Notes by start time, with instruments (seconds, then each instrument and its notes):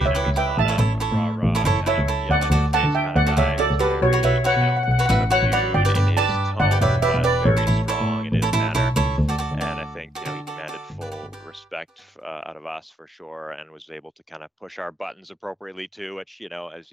Already playing: double bass C#2
0.05 steel pan C#5 E5
0.15 cavaquinho E4 G4 B4
0.26 double bass C#2
0.36 cavaquinho E4 G4 B4, steel pan E5 G5
0.58 double bass A1, steel pan E5 A5
0.68 cavaquinho E4 A4 C#5
0.78 double bass A1, cavaquinho E4 A4 C#5
1.00 cavaquinho E4 A4 C#5
1.12 double bass A2
1.43 double bass A1
1.55 cavaquinho E4 A4 C#5
1.64 double bass F#1, cavaquinho E4 A4 C#5
1.86 cavaquinho E4 A4 C#5, steel pan C#5 E5
1.98 double bass C#2
2.08 cavaquinho E4 A4 C#5
2.29 double bass D2, steel pan D5 F#5
2.41 cavaquinho F#4 A4 D5
2.50 double bass D2, cavaquinho F#4 A4 D5
2.73 cavaquinho F#4 A4 D5, steel pan F#5 A5
2.83 double bass D3
2.95 steel pan E5 G5
3.16 double bass D2, steel pan D5 F#5
3.27 cavaquinho F#4 A4 D5
3.37 double bass C#2, cavaquinho F#4 A4 D5, steel pan C#5 E5
3.58 cavaquinho F#4 A4 D5, steel pan A4 D5
3.70 double bass C#2
3.79 cavaquinho F#4 A4 D5, steel pan G4 B4
4.01 double bass B1, steel pan F#4 C#5
4.13 cavaquinho F#4 B4 C#5
4.23 double bass B1, cavaquinho F#4 B4 C#5, steel pan C#5 E5
4.44 cavaquinho F#4 B4 C#5, steel pan C#5 F#5
4.54 double bass B2, steel pan F#5
4.61 steel pan F#5
4.69 steel pan F#5
4.76 steel pan F#5
4.83 steel pan F#5
4.88 double bass B1, steel pan F#5
4.99 cavaquinho F#4 B4 C#5, steel pan F#5
5.06 cavaquinho F#4 B4, steel pan F#5
5.10 double bass A1, cavaquinho E5, steel pan F#5
5.30 cavaquinho F#4 B4 C#5, steel pan C#5 F#5
5.43 double bass A1
5.52 cavaquinho F#4 B4 C#5, steel pan D5 F#5
5.74 double bass G1, steel pan D5 G5
5.85 cavaquinho G4 B4 D5
5.95 double bass G1, cavaquinho G4 B4 D5
6.17 cavaquinho G4 B4 D5, steel pan D5 A5
6.29 double bass G2
6.60 double bass G1, steel pan D5 F#5
6.71 cavaquinho G4 B4 D5
6.81 double bass E1, cavaquinho G4 B4 D5, steel pan C#5 E5
7.02 cavaquinho G4 B4 D5, steel pan B4 E5
7.14 double bass E1
7.24 cavaquinho G4 B4 D5, steel pan B4 D5
7.45 double bass A1, steel pan A4 C#5
7.57 cavaquinho E4 A4 C#5
7.67 double bass A1, cavaquinho E4 A4 C#5
7.88 cavaquinho E4 A4 C#5
8.00 double bass A2
8.32 double bass A1
8.42 cavaquinho E4 A4 C#5
8.53 double bass A1, cavaquinho E4 A4 C#5
8.75 double bass B1, cavaquinho E4 A4 C#5
8.96 double bass C#2, cavaquinho E4 A4 C#5
9.18 double bass D2
9.29 cavaquinho F#4 A4 D5
9.38 cavaquinho F#4 A4 D5
9.51 double bass D2
9.61 cavaquinho F#4 A4 D5
10.15 cavaquinho F#4 A4 D5
10.25 double bass D3, cavaquinho F#4 A4 D5
10.47 cavaquinho F#4 A4 D5
10.68 cavaquinho F#4 A4 D5
10.90 double bass G1
11.01 cavaquinho G4 B4 D5
11.12 cavaquinho G4 B4 D5
11.23 double bass G1
11.33 cavaquinho G4 B4 D5
11.88 cavaquinho G4 B4 D5
11.98 double bass G2, cavaquinho G4 B4 D5 F#5
12.11 cavaquinho E5
12.20 cavaquinho G4 B4 D5
12.42 cavaquinho G4 B4 C#5 D5